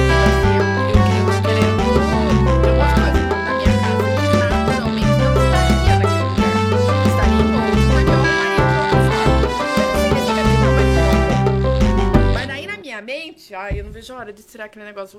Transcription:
Already playing: C2 G3 G4
0.09 E3 E4 E5, high conga
0.26 cowbell, high conga, short guiro
0.43 G2 G3 D4 G4 G5, cowbell, high conga, short guiro
0.60 E4, cowbell, high conga, long guiro
0.77 C4 C5 C6, high conga
0.94 G2 F#3 F#4, cowbell, high conga, short guiro
1.10 A3 A4 A5, high conga, short guiro
1.28 G3 G4, cowbell, high conga, long guiro
1.44 A3 D4 A4 D5 D6, cowbell, high conga
1.62 cowbell, high conga, short guiro
1.78 D2 G3 B3 G4 B4 G5, cowbell, high conga, short guiro
1.96 G3 G4, cowbell, high conga, low conga, long guiro
2.12 F#3 A3 F#4 A4 A5, high conga, low conga
2.29 C2, cowbell, high conga, short guiro
2.46 E3 C4 E4 C5 C6, high conga, short guiro
2.63 C3 C4 C5, cowbell, high conga, long guiro
2.80 E3 D4 E4 E5, high conga
2.97 C4, cowbell, high conga, short guiro
3.14 E2 G3 C4 G4 G5, cowbell, high conga, short guiro
3.31 E4, cowbell, high conga, long guiro
3.48 C4 C5 C6, high conga
3.65 G2 B3 B4, cowbell, high conga, short guiro
3.83 A3 A4 A5, high conga, short guiro
4.00 C4 C5, cowbell, high conga, long guiro
4.17 D4 D5 D6, cowbell, high conga
4.33 cowbell, high conga, short guiro
4.50 D2 G3 E4 G4 E5 G5, cowbell, high conga, short guiro
4.67 C4 C5, cowbell, high conga, low conga, long guiro
4.85 A3 A4 A5, high conga, low conga
5.01 C2 D4 D5, cowbell, high conga, short guiro
5.19 C4 C5 C6, high conga, short guiro
5.36 C3 C4 E4 C5 E5, cowbell, high conga, long guiro
5.53 E3 E4 F#4 E5 F#5, high conga
5.70 cowbell, high conga, short guiro
5.86 G2 G3 G4 G5, cowbell, high conga, short guiro
6.03 E4 E5, cowbell, high conga, long guiro
6.20 C4 C5 C6, high conga
6.38 G2 A3 A4, cowbell, high conga, short guiro
6.55 A3 A4 A5, high conga, short guiro
6.72 B3 B4, cowbell, high conga, long guiro
6.88 C4 D4 C5 D5 D6, cowbell, high conga
7.05 cowbell, high conga, short guiro
7.22 D2 G3 A3 G4 A4 G5, cowbell, high conga, short guiro
7.39 cowbell, high conga, low conga, long guiro
7.56 G3 A3 G4 A4 A5, high conga, low conga
7.73 C2 A3 A4, cowbell, high conga, short guiro
7.90 G3 C4 G4 C5 C6, high conga, short guiro
8.07 C2 E4 G4 C5, cowbell, low conga, long guiro
8.24 E4
8.57 C2 D4 E4 G4 C5, cowbell, low conga, long guiro
8.92 C2 C4 E4 G4 C5, cowbell, low conga, long guiro
9.09 A3 D4 A4
9.25 C2 C4 E4 G4 C5, cowbell, low conga
9.43 B3 B4, cowbell, high conga, long guiro
9.59 C4 D4 C5 D5 D6, cowbell, high conga
9.77 cowbell, high conga, short guiro
9.94 D2 G3 D4 G4 D5 G5, cowbell, high conga, short guiro
10.11 B3 B4, cowbell, high conga, low conga, long guiro
10.27 A3 A4 A5, high conga
10.44 C2, cowbell, high conga, short guiro
10.61 G3 C4 G4 C5 C6, high conga, short guiro
10.78 C3 C4 C5, cowbell, high conga, long guiro
10.96 E3 E4 E5, high conga
11.13 cowbell, high conga, short guiro
11.29 C2 G3 G4 G5, cowbell, high conga, short guiro
11.46 cowbell, high conga, long guiro
11.64 C4 C5 C6, high conga
11.80 G1 F#3 F#4, cowbell, high conga, short guiro
11.97 G3 G4 G5, high conga, short guiro
12.13 G1 G3 D4 G4 B4 D5 G5, low bongo, low conga, long guiro

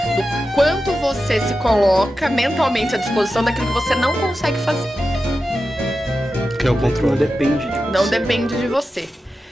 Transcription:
Already playing: F5
0.03 A#1 F3 G#3 C#4 F4 A#4
0.20 G#5
0.32 F3 G#3 C#4 F4 A#4
0.47 G5
0.57 F1 F3 G#3 C#4 F4 A#4
0.86 F3 G#3 C#4 F4 A#4 F5
1.11 G#1 D#3 F#3 B3 D#4 G#4
1.17 D#5
1.38 D#3 F#3 B3 D#4 G#4 F#5
1.66 C#2 C#3 G#3 B3 F4 G#4 D#5
1.94 C#3 G#3 B3 F4 G#4 B4
2.21 F#2 C#3 F3 F#3 A#3 C#4 F4 F#4 A#4 F5
2.49 C#3 F3 F#3 A#3 C#4 F4 F#4 A#4
2.77 C#2 C#3 F3 F#3 A#3 C#4 F4 F#4 A#4 F#5
3.05 C#3 F3 F#3 A#3 C#4 F4 F#4 A#4 G#5
3.31 C2 C3 F#3 A#3 D#4 A#4 A#5
3.59 C3 F#3 A#3 D#4 A#4 C6
3.86 F2 F3 C4 D#4 A4 C5
4.13 F3 C4 D#4 A4
4.41 A#1 F3 G#3 C#4 F4 A#4 D#5
4.69 F3 G#3 C#4 F4 A#4
4.96 F1 F3 G#3 C#4 F4 A#4 F5
5.14 D#5
5.24 F3 G#3 C#4 F4 A#4
5.42 F5
5.50 C2 C3 G3 A#3 E4 G4
5.55 E5
5.77 C#2 C3 G3 A#3 E4 G4 C#5
6.05 C2 C3 G3 A#3 E4 G4 C5
6.32 A#1 C3 G3 A#3 E4 G4 A#4
6.60 A1 E3 G3 C4 E4 A4
6.75 G4
6.86 E3 G3 C4 E4 A4
6.90 A4
7.02 B4
7.14 E1 E3 G3 C4 E4 A4 C5
7.29 C#5
7.41 E3 G3 C4 E4 A4 D5
7.56 A4 E5
7.60 C4 E4
7.68 D2 D3 F3 C4 F5
7.72 D4 A4
7.83 E5
7.95 D5
7.99 D3 F3 C4 D4 A4
8.12 C5
8.24 G1 D3 F3 B3 D4 G4 B4
8.41 G4
8.52 D3 F3 B3 D4 F4 G4
8.68 B3 D4 G4 A4

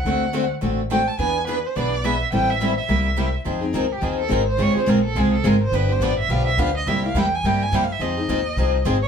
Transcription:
Already playing: F#5
0.04 D2 D3 A3 C4 F#4 A4
0.33 D3 A3 C4 F#4 A4
0.61 A1 D3 A3 C4 F#4 A4
0.91 D3 A3 C4 F#4 A4 G5
1.07 A5
1.18 E2 E3 B3 D4 G#4 B4 G#5
1.47 E3 B3 D4 G#4 B4
1.66 C5
1.75 B1 E3 B3 D4 G#4 B4 D5
2.04 E3 B3 D4 G#4 B4 E5
2.32 A1 E3 G3 C4 E4 A4 G5
2.50 E5
2.61 E3 G3 C4 E4 A4
2.77 E5
2.88 C2 C3 G3 A#3 E4 G4
3.17 C3 G3 A#3 E4 G4
3.45 F2 F3 C4 D#4 G#4
3.61 C4 D#4 G#4
3.73 C#2 F3 C4 D#4 G#4 A#4
3.92 G4
4.01 D#2 F3 C4 D#4 G#4
4.20 A4
4.28 G#1 F3 C4 D#4 G#4 A#4
4.48 C5
4.57 C#2 C#3 G#3 C4 F4 G#4
4.62 C#5
4.74 C4 F4 G#4 C5, muted upright bass stroke
4.86 A#1 C#3 G#3 C4 F4 G#4 A#4
5.05 A4
5.15 C2 C#3 G#3 C4 F4 G#4
5.19 G#4
5.34 A4
5.43 G#1 C#3 G#3 C4 F4 G#4 A#4
5.63 C5
5.72 G1 D3 F3 B3 D4 G4 B4
5.89 B3 D4 G4 C5
6.00 A1 D3 F3 B3 D4 G4 D5
6.19 E5
6.28 B1 D3 F3 B3 D4 G4 F5
6.47 E5
6.57 D2 D3 F3 B3 D4 G4 F5
6.77 D#5
6.86 C2 C3 G3 A#3 E4 G4 E5
7.04 A#3 E4 G4 F5
7.14 E2 C3 G3 A#3 E4 G4
7.19 G5
7.35 G#5
7.43 G2 C3 G3 A#3 E4 G4 G5
7.63 G#5
7.72 F#2 C3 G3 A#3 E4 G4 G5
7.84 F5
7.92 E5
7.99 F2 F3 C4 D#4 G#4 D#5
8.17 C4 D#4 G#4
8.28 D#2 F3 C4 D#4 G#4
8.56 C2 F3 C4 D#4 G#4
8.85 G#1 F3 C4 D#4 G#4
9.03 C#5

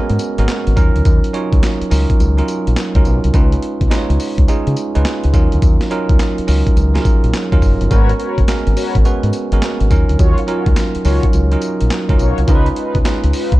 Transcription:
Already playing: G#3 B3 C#4 F#4 A#4
0.10 G#2, closed hi-hat
0.19 closed hi-hat, tambourine
0.38 G#1 G#3 B3 C#4 F#4 A#4, closed hi-hat
0.48 snare, clap, closed hi-hat, tambourine
0.67 G#1, closed hi-hat
0.76 D#2 F#3 C#4 D#4 F4 A#4, kick, closed hi-hat, tambourine
0.96 D2, closed hi-hat
1.05 D#2, kick, closed hi-hat, tambourine
1.24 closed hi-hat
1.33 F#3 C#4 D#4 F4 C#5, closed hi-hat
1.53 C#2, kick, closed hi-hat
1.63 snare, clap, closed hi-hat, tambourine
1.81 muted fingered electric bass stroke, closed hi-hat
1.90 C#2 F#3 C#4 D#4 F4 A#4, open hi-hat, tambourine
2.10 kick, closed hi-hat
2.20 C#2, closed hi-hat, tambourine
2.38 F#3 C#4 D#4 F4 A#4, closed hi-hat
2.48 closed hi-hat, tambourine
2.67 A#1, closed hi-hat
2.76 snare, clap, closed hi-hat, tambourine
2.95 C#2 F#3 C#4 D#4 F4 A#4, kick, closed hi-hat
3.05 B1, closed hi-hat, tambourine
3.24 C2, closed hi-hat
3.34 C#2 G#3 C#4 D#4 F4 B4, kick, closed hi-hat, tambourine
3.52 closed hi-hat
3.62 closed hi-hat
3.81 B1, kick, closed hi-hat
3.90 G#3 C#4 D#4 F4 B4, snare, clap, closed hi-hat, tambourine
3.98 C#5
4.10 C#2, closed hi-hat
4.20 open hi-hat, tambourine
4.38 C#2, kick, closed hi-hat
4.48 G#3 C#4 D#4 F4 G#4, closed hi-hat, tambourine
4.67 C#3, closed hi-hat
4.76 closed hi-hat, tambourine
4.95 C#2 G#3 C#4 D#4 F4 B4, closed hi-hat
5.05 snare, clap, closed hi-hat, tambourine
5.24 C#2, closed hi-hat
5.33 D#2 F#3 C#4 D#4 F4 A#4, kick, closed hi-hat, tambourine
5.52 D2, closed hi-hat
5.62 D#2, kick, closed hi-hat, tambourine
5.81 snare, closed hi-hat
5.91 F#3 C#4 D#4 F4 A#4, closed hi-hat
6.09 C#2, kick, closed hi-hat
6.19 snare, clap, closed hi-hat, tambourine
6.38 muted fingered electric bass stroke, closed hi-hat
6.47 C#2 F#3 C#4 D#4 F4 A#4, open hi-hat, tambourine
6.67 kick, closed hi-hat
6.77 C#2, closed hi-hat, tambourine
6.94 F#3 C#4 D#4 F4 G#4, snare, closed hi-hat
7.02 A#4, kick, closed hi-hat, tambourine
7.24 A#1, closed hi-hat
7.34 snare, clap, closed hi-hat, tambourine
7.52 D#2 F#3 C#4 D#4 F4 A#4, kick, closed hi-hat
7.62 F#1, kick, open hi-hat, tambourine
7.81 G1, closed hi-hat
7.90 G#1 G#3 A#3 C#4 F#4 A#4 B4 C#5, kick, closed hi-hat, tambourine
7.97 B3
8.09 closed hi-hat
8.18 F#4 A#4 B4 C#5, closed hi-hat
8.38 F#1, kick, closed hi-hat
8.48 G#3 B3 C#4 F#4 A#4, muted fingered electric bass stroke, snare, clap, closed hi-hat, tambourine
8.67 G#1, closed hi-hat
8.76 F#4 A#4 B4 C#5, open hi-hat, tambourine
8.95 G#1, kick, closed hi-hat
9.04 G#3 B3 C#4 F#4 B4, closed hi-hat, tambourine
9.23 G#2, closed hi-hat
9.33 closed hi-hat, tambourine
9.52 G#1 G#3 B3 C#4 F#4 A#4, closed hi-hat
9.62 snare, clap, closed hi-hat, tambourine
9.80 G#1, closed hi-hat
9.91 D#2 F#3 C#4 D#4 F4 A#4, kick, closed hi-hat, tambourine
10.09 D2, closed hi-hat
10.19 D#2 F4 F#4 C#5, kick, closed hi-hat, tambourine
10.38 closed hi-hat
10.47 F#3 C#4 D#4 F4 F#4 A#4 C#5, closed hi-hat
10.66 C#2, kick, closed hi-hat
10.76 snare, clap, closed hi-hat, tambourine
10.95 muted fingered electric bass stroke, closed hi-hat
11.04 C#2 F#3 C#4 D#4 F4 F#4 A#4 C#5, open hi-hat, tambourine
11.23 kick, closed hi-hat
11.33 C#2, closed hi-hat, tambourine
11.51 F#3 C#4 D#4 F4 A#4, closed hi-hat
11.61 closed hi-hat, tambourine
11.81 A#1, closed hi-hat
11.90 snare, clap, closed hi-hat, tambourine
12.09 C#2 F#3 C#4 D#4 F4 A#4, kick, closed hi-hat
12.19 B1 F4 F#4 C#5, closed hi-hat, tambourine
12.38 C2, closed hi-hat
12.47 C#2 G#3 C#4 D#4 F4 A#4 B4, kick, closed hi-hat, tambourine
12.55 B4
12.66 closed hi-hat
12.76 D#4 F4 B4, closed hi-hat
12.95 B1, kick, closed hi-hat
13.05 G#3 C#4 D#4 F4 B4, muted fingered electric bass stroke, snare, clap, closed hi-hat, tambourine
13.24 C#2, closed hi-hat
13.33 D#4 F4 B4, open hi-hat, tambourine
13.52 C#2, kick, closed hi-hat

